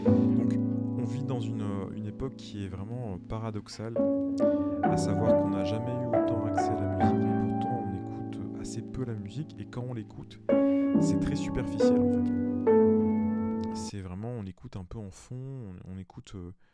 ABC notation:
X:1
M:4/4
L:1/8
Q:"Swing 16ths" 1/4=69
K:Edor
V:1 name="Felt piano"
[B,B]6 z2 | z [Cc] [Dd] [Ff] [Dd]2 [Ee] [Ff] | [Gg]6- [Gg] z | [Cc]3 [B,B]2 [A,A]3 |]
V:2 name="Felt piano" clef=bass
[A,,G,C] z6 z | z3 [E,G,D]4- [E,G,D] | [A,,G,C] z6 z | z [E,G,D]6- [E,G,D] |]